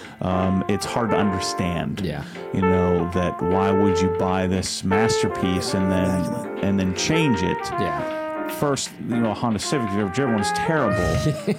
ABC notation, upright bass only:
X:1
M:3/4
L:1/8
Q:"Swing" 1/4=156
K:Gdor
V:1 name="Upright bass" clef=bass
D,,2 B,,, z C,,2 | D,,2 E,,2 F,,2 | G,,2 B,,2 A,,2 | G,,2 F,,2 C,,2 |
D,,2 G,,,2 A,,,2 | B,,,2 (3C,, B,,, G,,, D,,2 | [K:Fdor] F,, z E,,2 (3D,, C,, A,,, | C,,2 =B,,,2 _B,,,2 |
A,,,2 C,,2 E,,2 | F,,2 G,,2 A,,2 |]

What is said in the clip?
um, it's hard to understand. Yeah. you know that why would you buy this masterpiece and then immaculate. and then change it? yeah first, you know, a Honda Civic, if you've ever driven one, is terrible.